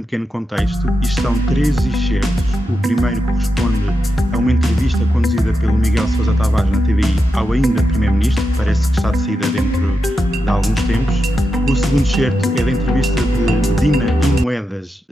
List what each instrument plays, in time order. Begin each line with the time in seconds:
0.58 sub bass G1, synth pluck F3, kick, cabasa
0.74 cabasa
0.88 synth pluck G3
1.04 cabasa
1.18 synth pluck B3, kick, snare, cabasa
1.35 cabasa
1.48 synth pluck F3
1.64 cabasa
1.78 synth pluck G3, kick, cabasa
1.94 synth pluck B3, cabasa
2.23 synth pluck F3, snare, cabasa
2.38 kick, cabasa
2.53 synth pluck G3, cabasa
2.68 sub bass G2
2.84 synth pluck B3, cabasa
2.98 sub bass G1, synth pluck F3, kick, cabasa
3.14 cabasa
3.28 synth pluck G3
3.44 cabasa
3.58 synth pluck B3, kick, snare, cabasa
3.75 cabasa
3.88 synth pluck F3
4.04 cabasa
4.18 synth pluck G3, kick, cabasa
4.34 synth pluck B3, cabasa
4.48 sub bass D2
4.64 synth pluck F3, snare, cabasa
4.78 kick, cabasa
4.94 synth pluck G3, cabasa
5.24 synth pluck B3, cabasa
5.38 sub bass C2, synth pluck E3, kick, cabasa
5.54 cabasa
5.68 synth pluck G3
5.84 cabasa
5.98 synth pluck B3, kick, snare, cabasa
6.14 cabasa
6.28 synth pluck E3
6.44 cabasa
6.58 synth pluck G3, kick, cabasa
6.74 synth pluck B3, cabasa
7.03 synth pluck E3, snare, cabasa
7.18 kick, cabasa
7.34 synth pluck G3, cabasa
7.48 sub bass G1
7.64 synth pluck B3, cabasa
7.78 sub bass C2, synth pluck E3, kick, cabasa
7.94 cabasa
8.08 synth pluck G3
8.24 cabasa
8.38 synth pluck B3, kick, snare, cabasa
8.54 cabasa
8.68 synth pluck E3
8.84 cabasa
8.97 synth pluck G3, kick, cabasa
9.14 synth pluck B3, cabasa
9.44 synth pluck B3, snare, cabasa
9.58 synth pluck C4, kick, cabasa
9.73 sub bass E2, synth pluck C4, cabasa
9.88 sub bass G1
10.04 synth pluck G4, cabasa
10.18 sub bass G1, analog synth pad E3, synth pluck F3, kick, open hi-hat, cabasa
10.34 cabasa, claves
10.48 synth pluck G3, darbuka tek
10.64 analog synth pad B4, open hi-hat, cabasa
10.78 synth pluck B3, kick, snare, open hi-hat, cabasa, claves
10.86 analog synth pad A3 D4
10.94 darbuka dum, cabasa
11.08 synth pluck F3, darbuka ka
11.24 open hi-hat, cabasa, claves
11.38 synth pluck G3, kick, open hi-hat, cabasa
11.53 synth pluck B3, darbuka tek, cabasa
11.68 claves
11.84 synth pluck F3, snare, open hi-hat, cabasa
11.98 kick, open hi-hat, cabasa
12.12 synth pluck G3, analog synth pad G4, darbuka ka, cabasa, claves
12.28 sub bass G2
12.43 synth pluck B3, open hi-hat, darbuka ka, cabasa
12.57 sub bass G1, synth pluck F3, kick, open hi-hat, cabasa, claves
12.74 cabasa
12.88 synth pluck G3, darbuka tek
13.04 open hi-hat, cabasa, claves
13.18 synth pluck B3, kick, snare, open hi-hat, cabasa
13.34 darbuka dum, cabasa
13.48 synth pluck F3, darbuka ka, darbuka tek, darbuka dum, claves
13.64 open hi-hat, cabasa
13.78 synth pluck G3, kick, open hi-hat, cabasa
13.93 synth pluck B3, cabasa, claves
14.08 sub bass D2, darbuka ka, darbuka tek
14.23 synth pluck F3, snare, open hi-hat, cabasa
14.37 kick, open hi-hat, cabasa, claves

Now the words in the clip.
pequeno contexto. Isto são três excertos. O primeiro corresponde a uma entrevista conduzida pelo Miguel Sousa Tavares na TVI ao ainda Primeiro-Ministro. Parece que está de saída dentro de alguns tempos. O segundo excerto é da entrevista de Medina e Moedas